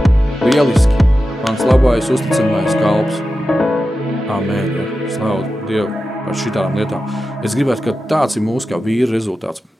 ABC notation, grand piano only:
X:1
M:4/4
L:1/16
Q:1/4=127
K:C#m
V:1 name="Grand piano"
[A,CB]2 z [A,CB]2 z [A,CB]6 z [A,CB] [E,Dc]2- | [E,Dc]2 z [E,Dc]2 z [E,Dc]6 z [E,Dc] [A,CB]2 | z16 | z16 |
z16 |]